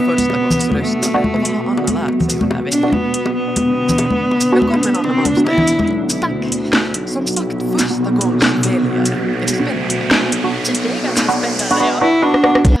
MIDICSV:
0, 0, Header, 1, 8, 480
1, 0, Start_track
1, 0, Key_signature, 2, "minor"
1, 0, Tempo, 422535
1, 927, Time_signature, 4, 2, 24, 8
1, 14498, End_track
2, 0, Start_track
2, 0, Title_t, "Ambient pad"
2, 0, Program_c, 0, 92
2, 0, Note_on_c, 0, 59, 81
2, 0, Note_on_c, 0, 66, 78
2, 2847, Note_on_c, 0, 62, 75
2, 2872, Note_off_c, 0, 66, 0
2, 6672, Note_off_c, 0, 59, 0
2, 6685, Note_on_c, 0, 66, 80
2, 6686, Note_on_c, 0, 59, 81
2, 6713, Note_off_c, 0, 62, 0
2, 13406, Note_off_c, 0, 66, 0
2, 13407, Note_off_c, 0, 59, 0
2, 14498, End_track
3, 0, Start_track
3, 0, Title_t, "Cello"
3, 0, Program_c, 1, 42
3, 0, Note_on_c, 1, 59, 99
3, 921, Note_off_c, 1, 59, 0
3, 928, Note_on_c, 1, 57, 91
3, 2322, Note_off_c, 1, 57, 0
3, 3086, Note_on_c, 1, 62, 84
3, 3326, Note_on_c, 1, 59, 87
3, 3343, Note_off_c, 1, 62, 0
3, 3800, Note_off_c, 1, 59, 0
3, 3807, Note_on_c, 1, 59, 94
3, 5729, Note_on_c, 1, 60, 96
3, 5746, Note_off_c, 1, 59, 0
3, 5970, Note_on_c, 1, 62, 98
3, 5987, Note_off_c, 1, 60, 0
3, 6203, Note_off_c, 1, 62, 0
3, 6210, Note_on_c, 1, 64, 104
3, 6655, Note_off_c, 1, 64, 0
3, 13647, Note_on_c, 1, 64, 92
3, 13889, Note_on_c, 1, 62, 96
3, 13906, Note_off_c, 1, 64, 0
3, 14358, Note_off_c, 1, 62, 0
3, 14365, Note_on_c, 1, 62, 102
3, 14498, Note_off_c, 1, 62, 0
3, 14498, End_track
4, 0, Start_track
4, 0, Title_t, "Synth stab"
4, 0, Program_c, 2, 62
4, 1299, Note_on_c, 2, 62, 90
4, 1299, Note_on_c, 2, 66, 104
4, 1300, Note_on_c, 2, 59, 93
4, 1379, Note_off_c, 2, 59, 0
4, 1379, Note_off_c, 2, 62, 0
4, 1379, Note_off_c, 2, 66, 0
4, 3218, Note_on_c, 2, 66, 78
4, 3219, Note_on_c, 2, 59, 71
4, 3219, Note_on_c, 2, 62, 66
4, 3351, Note_off_c, 2, 59, 0
4, 3351, Note_off_c, 2, 62, 0
4, 3351, Note_off_c, 2, 66, 0
4, 5138, Note_on_c, 2, 59, 93
4, 5138, Note_on_c, 2, 62, 89
4, 5138, Note_on_c, 2, 66, 106
4, 5218, Note_off_c, 2, 59, 0
4, 5218, Note_off_c, 2, 62, 0
4, 5218, Note_off_c, 2, 66, 0
4, 6099, Note_on_c, 2, 59, 95
4, 6099, Note_on_c, 2, 62, 85
4, 6099, Note_on_c, 2, 66, 106
4, 6231, Note_off_c, 2, 59, 0
4, 6231, Note_off_c, 2, 62, 0
4, 6231, Note_off_c, 2, 66, 0
4, 7059, Note_on_c, 2, 59, 72
4, 7059, Note_on_c, 2, 62, 65
4, 7059, Note_on_c, 2, 66, 81
4, 7191, Note_off_c, 2, 59, 0
4, 7191, Note_off_c, 2, 62, 0
4, 7191, Note_off_c, 2, 66, 0
4, 8979, Note_on_c, 2, 59, 101
4, 8979, Note_on_c, 2, 62, 92
4, 8979, Note_on_c, 2, 66, 110
4, 9059, Note_off_c, 2, 59, 0
4, 9059, Note_off_c, 2, 62, 0
4, 9059, Note_off_c, 2, 66, 0
4, 10898, Note_on_c, 2, 62, 64
4, 10899, Note_on_c, 2, 59, 69
4, 10899, Note_on_c, 2, 66, 75
4, 11031, Note_off_c, 2, 59, 0
4, 11031, Note_off_c, 2, 62, 0
4, 11031, Note_off_c, 2, 66, 0
4, 11859, Note_on_c, 2, 59, 68
4, 11859, Note_on_c, 2, 62, 66
4, 11860, Note_on_c, 2, 66, 76
4, 11991, Note_off_c, 2, 59, 0
4, 11991, Note_off_c, 2, 62, 0
4, 11991, Note_off_c, 2, 66, 0
4, 12819, Note_on_c, 2, 59, 74
4, 12819, Note_on_c, 2, 62, 65
4, 12819, Note_on_c, 2, 66, 81
4, 12910, Note_off_c, 2, 59, 0
4, 12910, Note_off_c, 2, 62, 0
4, 12910, Note_off_c, 2, 66, 0
4, 13299, Note_on_c, 2, 59, 76
4, 13299, Note_on_c, 2, 62, 69
4, 13299, Note_on_c, 2, 66, 82
4, 13390, Note_off_c, 2, 59, 0
4, 13390, Note_off_c, 2, 62, 0
4, 13390, Note_off_c, 2, 66, 0
4, 13407, Note_on_c, 2, 59, 73
4, 13407, Note_on_c, 2, 62, 66
4, 13407, Note_on_c, 2, 66, 81
4, 13558, Note_off_c, 2, 66, 0
4, 13559, Note_off_c, 2, 59, 0
4, 13559, Note_off_c, 2, 62, 0
4, 13647, Note_on_c, 2, 62, 67
4, 13647, Note_on_c, 2, 66, 85
4, 13648, Note_on_c, 2, 59, 77
4, 13799, Note_off_c, 2, 59, 0
4, 13799, Note_off_c, 2, 62, 0
4, 13799, Note_off_c, 2, 66, 0
4, 13886, Note_on_c, 2, 59, 82
4, 13886, Note_on_c, 2, 62, 72
4, 13886, Note_on_c, 2, 66, 88
4, 14038, Note_off_c, 2, 59, 0
4, 14038, Note_off_c, 2, 62, 0
4, 14038, Note_off_c, 2, 66, 0
4, 14126, Note_on_c, 2, 59, 80
4, 14126, Note_on_c, 2, 62, 73
4, 14126, Note_on_c, 2, 66, 87
4, 14278, Note_off_c, 2, 59, 0
4, 14278, Note_off_c, 2, 62, 0
4, 14278, Note_off_c, 2, 66, 0
4, 14498, End_track
5, 0, Start_track
5, 0, Title_t, "Sub bass"
5, 0, Program_c, 3, 38
5, 6685, Note_on_c, 3, 35, 95
5, 7149, Note_off_c, 3, 35, 0
5, 7166, Note_on_c, 3, 38, 94
5, 7869, Note_off_c, 3, 38, 0
5, 7886, Note_on_c, 3, 35, 92
5, 8829, Note_off_c, 3, 35, 0
5, 9087, Note_on_c, 3, 35, 100
5, 10030, Note_off_c, 3, 35, 0
5, 10046, Note_on_c, 3, 35, 96
5, 10509, Note_off_c, 3, 35, 0
5, 10527, Note_on_c, 3, 35, 92
5, 10990, Note_off_c, 3, 35, 0
5, 11005, Note_on_c, 3, 38, 95
5, 11709, Note_off_c, 3, 38, 0
5, 11727, Note_on_c, 3, 35, 90
5, 12670, Note_off_c, 3, 35, 0
5, 12687, Note_on_c, 3, 35, 95
5, 13407, Note_off_c, 3, 35, 0
5, 14366, Note_on_c, 3, 35, 96
5, 14498, Note_off_c, 3, 35, 0
5, 14498, End_track
6, 0, Start_track
6, 0, Title_t, "Impact"
6, 0, Program_c, 4, 103
6, 14367, Note_on_c, 4, 60, 77
6, 14498, Note_off_c, 4, 60, 0
6, 14498, End_track
7, 0, Start_track
7, 0, Title_t, "Riser"
7, 0, Program_c, 5, 103
7, 6687, Note_on_c, 5, 60, 76
7, 13407, Note_off_c, 5, 60, 0
7, 14498, End_track
8, 0, Start_track
8, 0, Title_t, "Drums"
8, 208, Note_on_c, 9, 42, 76
8, 209, Note_on_c, 9, 63, 59
8, 321, Note_off_c, 9, 42, 0
8, 322, Note_off_c, 9, 63, 0
8, 339, Note_on_c, 9, 60, 64
8, 452, Note_off_c, 9, 60, 0
8, 573, Note_on_c, 9, 64, 80
8, 580, Note_on_c, 9, 82, 75
8, 675, Note_on_c, 9, 60, 46
8, 687, Note_off_c, 9, 64, 0
8, 688, Note_on_c, 9, 42, 68
8, 694, Note_off_c, 9, 82, 0
8, 789, Note_off_c, 9, 60, 0
8, 801, Note_off_c, 9, 42, 0
8, 812, Note_on_c, 9, 63, 89
8, 926, Note_off_c, 9, 63, 0
8, 1166, Note_on_c, 9, 60, 70
8, 1168, Note_on_c, 9, 42, 70
8, 1168, Note_on_c, 9, 82, 81
8, 1280, Note_off_c, 9, 60, 0
8, 1281, Note_off_c, 9, 42, 0
8, 1281, Note_off_c, 9, 82, 0
8, 1411, Note_on_c, 9, 63, 76
8, 1525, Note_off_c, 9, 63, 0
8, 1544, Note_on_c, 9, 60, 46
8, 1648, Note_on_c, 9, 42, 70
8, 1658, Note_off_c, 9, 60, 0
8, 1761, Note_off_c, 9, 42, 0
8, 2016, Note_on_c, 9, 60, 70
8, 2128, Note_on_c, 9, 42, 74
8, 2130, Note_off_c, 9, 60, 0
8, 2134, Note_on_c, 9, 63, 59
8, 2242, Note_off_c, 9, 42, 0
8, 2247, Note_off_c, 9, 63, 0
8, 2367, Note_on_c, 9, 60, 48
8, 2480, Note_off_c, 9, 60, 0
8, 2505, Note_on_c, 9, 64, 82
8, 2608, Note_on_c, 9, 42, 66
8, 2608, Note_on_c, 9, 82, 50
8, 2618, Note_off_c, 9, 64, 0
8, 2721, Note_off_c, 9, 42, 0
8, 2721, Note_off_c, 9, 82, 0
8, 2736, Note_on_c, 9, 63, 81
8, 2847, Note_on_c, 9, 60, 84
8, 2850, Note_off_c, 9, 63, 0
8, 2961, Note_off_c, 9, 60, 0
8, 3087, Note_on_c, 9, 42, 74
8, 3087, Note_on_c, 9, 82, 76
8, 3200, Note_off_c, 9, 42, 0
8, 3200, Note_off_c, 9, 82, 0
8, 3214, Note_on_c, 9, 60, 49
8, 3322, Note_on_c, 9, 63, 84
8, 3327, Note_off_c, 9, 60, 0
8, 3436, Note_off_c, 9, 63, 0
8, 3566, Note_on_c, 9, 42, 72
8, 3680, Note_off_c, 9, 42, 0
8, 3699, Note_on_c, 9, 60, 76
8, 3812, Note_off_c, 9, 60, 0
8, 4046, Note_on_c, 9, 42, 74
8, 4050, Note_on_c, 9, 63, 57
8, 4053, Note_on_c, 9, 60, 54
8, 4159, Note_off_c, 9, 42, 0
8, 4163, Note_off_c, 9, 63, 0
8, 4167, Note_off_c, 9, 60, 0
8, 4418, Note_on_c, 9, 82, 72
8, 4420, Note_on_c, 9, 64, 78
8, 4524, Note_on_c, 9, 42, 69
8, 4528, Note_on_c, 9, 60, 79
8, 4531, Note_off_c, 9, 82, 0
8, 4533, Note_off_c, 9, 64, 0
8, 4638, Note_off_c, 9, 42, 0
8, 4641, Note_off_c, 9, 60, 0
8, 4663, Note_on_c, 9, 63, 76
8, 4777, Note_off_c, 9, 63, 0
8, 4900, Note_on_c, 9, 60, 53
8, 5006, Note_on_c, 9, 42, 77
8, 5006, Note_on_c, 9, 82, 71
8, 5014, Note_off_c, 9, 60, 0
8, 5119, Note_off_c, 9, 42, 0
8, 5119, Note_off_c, 9, 82, 0
8, 5246, Note_on_c, 9, 63, 82
8, 5359, Note_off_c, 9, 63, 0
8, 5382, Note_on_c, 9, 60, 81
8, 5486, Note_on_c, 9, 42, 77
8, 5495, Note_off_c, 9, 60, 0
8, 5600, Note_off_c, 9, 42, 0
8, 5618, Note_on_c, 9, 42, 35
8, 5724, Note_on_c, 9, 60, 55
8, 5732, Note_off_c, 9, 42, 0
8, 5837, Note_off_c, 9, 60, 0
8, 5966, Note_on_c, 9, 42, 78
8, 5968, Note_on_c, 9, 63, 64
8, 6080, Note_off_c, 9, 42, 0
8, 6082, Note_off_c, 9, 63, 0
8, 6209, Note_on_c, 9, 60, 77
8, 6323, Note_off_c, 9, 60, 0
8, 6336, Note_on_c, 9, 64, 91
8, 6447, Note_on_c, 9, 42, 70
8, 6447, Note_on_c, 9, 82, 47
8, 6450, Note_off_c, 9, 64, 0
8, 6560, Note_off_c, 9, 42, 0
8, 6560, Note_off_c, 9, 82, 0
8, 6576, Note_on_c, 9, 60, 50
8, 6584, Note_on_c, 9, 63, 87
8, 6689, Note_off_c, 9, 60, 0
8, 6697, Note_off_c, 9, 63, 0
8, 6926, Note_on_c, 9, 42, 80
8, 6926, Note_on_c, 9, 82, 76
8, 7040, Note_off_c, 9, 42, 0
8, 7040, Note_off_c, 9, 82, 0
8, 7406, Note_on_c, 9, 42, 80
8, 7520, Note_off_c, 9, 42, 0
8, 7646, Note_on_c, 9, 38, 114
8, 7759, Note_off_c, 9, 38, 0
8, 7886, Note_on_c, 9, 42, 83
8, 8000, Note_off_c, 9, 42, 0
8, 8258, Note_on_c, 9, 82, 75
8, 8366, Note_on_c, 9, 42, 76
8, 8372, Note_off_c, 9, 82, 0
8, 8480, Note_off_c, 9, 42, 0
8, 8847, Note_on_c, 9, 38, 36
8, 8847, Note_on_c, 9, 42, 81
8, 8847, Note_on_c, 9, 82, 72
8, 8960, Note_off_c, 9, 38, 0
8, 8960, Note_off_c, 9, 42, 0
8, 8960, Note_off_c, 9, 82, 0
8, 9326, Note_on_c, 9, 42, 84
8, 9440, Note_off_c, 9, 42, 0
8, 9565, Note_on_c, 9, 38, 120
8, 9679, Note_off_c, 9, 38, 0
8, 9806, Note_on_c, 9, 42, 89
8, 9919, Note_off_c, 9, 42, 0
8, 10286, Note_on_c, 9, 42, 78
8, 10286, Note_on_c, 9, 82, 47
8, 10400, Note_off_c, 9, 42, 0
8, 10400, Note_off_c, 9, 82, 0
8, 10767, Note_on_c, 9, 42, 85
8, 10767, Note_on_c, 9, 82, 76
8, 10881, Note_off_c, 9, 42, 0
8, 10881, Note_off_c, 9, 82, 0
8, 11246, Note_on_c, 9, 42, 81
8, 11360, Note_off_c, 9, 42, 0
8, 11486, Note_on_c, 9, 38, 124
8, 11600, Note_off_c, 9, 38, 0
8, 11727, Note_on_c, 9, 42, 84
8, 11840, Note_off_c, 9, 42, 0
8, 12099, Note_on_c, 9, 82, 77
8, 12208, Note_on_c, 9, 42, 77
8, 12212, Note_off_c, 9, 82, 0
8, 12321, Note_off_c, 9, 42, 0
8, 12687, Note_on_c, 9, 38, 38
8, 12687, Note_on_c, 9, 42, 78
8, 12687, Note_on_c, 9, 82, 83
8, 12800, Note_off_c, 9, 38, 0
8, 12800, Note_off_c, 9, 42, 0
8, 12800, Note_off_c, 9, 82, 0
8, 13167, Note_on_c, 9, 42, 81
8, 13281, Note_off_c, 9, 42, 0
8, 13299, Note_on_c, 9, 42, 35
8, 13412, Note_off_c, 9, 42, 0
8, 14019, Note_on_c, 9, 37, 53
8, 14128, Note_off_c, 9, 37, 0
8, 14128, Note_on_c, 9, 37, 77
8, 14241, Note_off_c, 9, 37, 0
8, 14259, Note_on_c, 9, 37, 80
8, 14367, Note_on_c, 9, 36, 124
8, 14368, Note_on_c, 9, 42, 81
8, 14373, Note_off_c, 9, 37, 0
8, 14480, Note_off_c, 9, 36, 0
8, 14481, Note_off_c, 9, 42, 0
8, 14498, End_track
0, 0, End_of_file